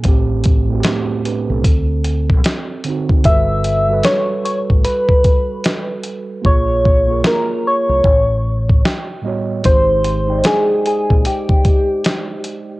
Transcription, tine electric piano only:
0.02 0.47 A2 medium
0.02 0.48 A3 medium
0.02 0.49 C4 loud
0.08 0.50 G4 loud
0.68 1.65 A2 medium
0.68 1.66 A3 medium
0.68 0.87 C4 medium
0.74 0.77 F#4 medium
0.80 0.85 G4 medium
0.87 1.24 B3 medium
0.87 1.24 G4 medium
1.26 1.49 D4 medium
1.26 1.48 B4 medium
1.50 1.88 C4 soft
1.50 1.87 A4 medium
2.84 3.16 D3 medium
2.84 3.16 C4 medium
2.84 3.17 D#4 medium
2.90 3.18 F#4 medium
3.24 3.68 G3 medium
3.24 3.69 F#4 medium
3.24 3.70 A4 medium
3.29 3.71 B4 medium
3.88 5.03 G3 medium
3.88 5.04 F#4 medium
3.88 5.04 A4 medium
3.93 5.05 B4 medium
6.42 6.87 A#3 medium
6.42 6.88 F4 medium
6.42 6.89 G#4 medium
6.48 6.90 C#5 medium
7.07 8.04 A#3 medium
7.07 8.05 F4 medium
7.07 8.06 G#4 medium
7.12 8.07 A#4 medium
8.86 9.23 G5 medium
9.22 9.54 A2 medium
9.22 9.55 G3 medium
9.22 9.56 B3 medium
9.22 9.62 D#5 medium
9.26 9.56 F#4 medium
9.26 9.57 C#5 medium
9.63 10.08 G#3 medium
9.63 10.09 D#4 medium
9.67 10.10 G4 medium
9.67 10.11 C5 medium
10.26 11.42 G#3 medium
10.26 11.43 D#4 medium
10.26 11.44 G5 medium
10.32 10.36 D5 medium
10.38 11.48 D#5 medium

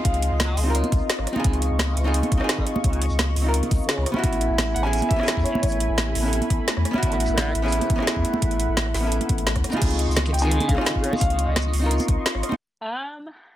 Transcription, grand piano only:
0.04 0.32 F5 loud
0.30 0.37 D#5 medium
0.38 1.05 D#5 medium
4.74 4.84 F#5 loud
4.83 5.08 G#5 loud
5.09 5.42 E5 loud
5.44 5.60 C#5 medium
5.61 6.11 C#5 medium
10.33 10.42 G5 loud
10.42 10.67 G#5 loud
10.68 11.19 F5 loud
11.20 11.48 F5 loud
11.46 11.53 D#5 medium
11.55 12.21 D#5 medium

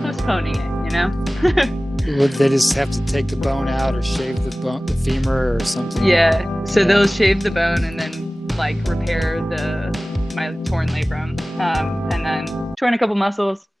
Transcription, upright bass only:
0.19 1.96 G1 medium
2.71 3.04 A1 medium
3.08 3.40 G1 medium
3.44 4.13 A1 loud
4.88 5.57 E1 medium
5.96 7.74 G1 medium
8.49 8.82 A1 medium
8.86 9.18 G1 medium
9.22 9.91 A1 medium
10.66 11.36 E1 medium
11.74 12.75 G1 medium

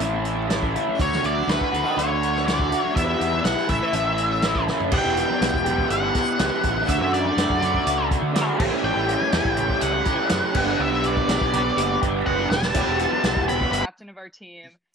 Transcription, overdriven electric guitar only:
0.00 0.74 A2 medium
0.00 0.47 E3 medium
0.00 0.48 A3 medium
0.00 0.49 C#4 loud
0.00 0.50 E4 medium
0.48 0.97 E3 medium
0.48 0.75 A3 medium
0.48 0.74 C#4 medium
0.48 0.73 E4 medium
0.74 0.99 A3 medium
0.74 0.98 C#4 medium
0.74 0.97 E4 medium
0.99 1.46 D3 medium
0.99 1.24 A3 medium
0.99 1.22 D4 medium
0.99 1.21 F#4 loud
1.22 1.47 A3 medium
1.22 1.48 D4 medium
1.22 1.49 F#4 medium
1.47 1.95 D3 medium
1.47 1.73 A3 medium
1.47 1.71 D4 medium
1.47 1.70 F#4 medium
1.72 1.96 A3 medium
1.72 1.97 D4 medium
1.72 1.97 F#4 medium
1.96 2.44 D3 loud
1.96 2.45 A3 loud
1.96 2.46 D4 medium
1.96 2.47 F#4 medium
2.45 2.94 D3 medium
2.45 2.71 A3 medium
2.45 2.70 D4 medium
2.45 2.68 F#4 medium
2.69 2.95 A3 medium
2.69 2.94 D4 medium
2.69 2.94 F#4 medium
2.94 3.44 E2 medium
2.94 3.44 B2 medium
2.94 3.19 E3 medium
2.94 3.20 G3 medium
2.94 3.18 B3 loud
2.94 3.17 E4 medium
3.19 3.42 E3 medium
3.19 3.43 G3 medium
3.19 3.44 B3 medium
3.19 3.45 E4 medium
3.43 3.67 E3 medium
3.43 3.68 G3 medium
3.43 3.68 B3 medium
3.43 3.66 E4 medium
3.67 3.91 A2 medium
3.67 3.92 E3 medium
3.67 3.92 A3 medium
3.67 3.93 C#4 medium
3.67 3.94 E4 medium
3.92 4.67 A2 medium
3.92 4.41 E3 medium
3.92 4.42 A3 medium
3.92 4.43 C#4 medium
3.92 4.44 E4 medium
4.42 4.90 E3 medium
4.42 4.68 A3 medium
4.42 4.66 C#4 medium
4.42 4.65 E4 medium
4.66 4.92 A3 medium
4.66 4.91 C#4 medium
4.66 4.90 E4 medium
4.91 5.64 E2 medium
4.91 5.64 B2 medium
4.91 5.64 E3 medium
4.91 5.64 G3 medium
4.91 5.64 B3 medium
4.91 5.63 G4 medium
5.64 6.37 E2 medium
5.64 6.38 B2 medium
5.64 6.38 E3 medium
5.64 6.38 G3 medium
5.64 6.38 B3 medium
5.64 6.37 G4 medium
6.38 6.86 E2 medium
6.38 6.87 B2 medium
6.38 6.86 E3 medium
6.38 6.87 G3 medium
6.38 6.87 B3 medium
6.38 6.88 G4 medium
6.87 7.60 D3 medium
6.87 7.62 A3 medium
6.87 7.60 D4 medium
6.87 7.59 F#4 loud
7.60 8.32 D3 medium
7.60 8.33 A3 medium
7.60 8.33 D4 medium
7.60 8.33 F#4 medium
8.33 8.57 D3 medium
8.33 8.58 A3 medium
8.33 8.58 D4 medium
8.33 8.59 F#4 medium
8.57 9.31 A2 medium
8.57 9.31 E3 loud
8.57 9.33 G3 loud
8.57 9.32 C#4 loud
8.57 9.34 G4 loud
9.32 10.04 A2 medium
9.32 10.05 E3 medium
9.32 10.07 G3 medium
9.32 10.05 C#4 medium
9.32 10.06 G4 medium
10.06 10.55 A2 medium
10.06 10.55 E3 medium
10.06 10.56 G3 medium
10.06 10.54 C#4 medium
10.06 10.57 G4 medium
10.54 11.26 G2 loud
10.54 11.27 D3 medium
10.54 11.28 G3 medium
10.54 11.29 B3 loud
10.54 11.28 D4 loud
10.54 11.30 G4 loud
11.27 12.00 G2 medium
11.27 12.00 D3 medium
11.27 12.01 G3 medium
11.27 12.01 B3 medium
11.27 12.01 D4 medium
11.27 12.00 G4 medium
12.01 12.51 G2 medium
12.01 12.51 D3 medium
12.01 12.50 G3 medium
12.01 12.50 B3 medium
12.01 12.50 D4 medium
12.01 12.49 G4 medium
12.74 13.47 E2 medium
12.74 13.47 B2 medium
12.74 13.47 E3 medium
12.74 13.48 G3 medium
12.74 13.47 B3 medium
12.74 13.46 G4 loud
13.48 13.86 E2 medium
13.48 13.86 B2 medium
13.48 13.86 E3 medium
13.48 13.86 G3 medium
13.48 13.86 B3 medium
13.48 13.86 G4 medium

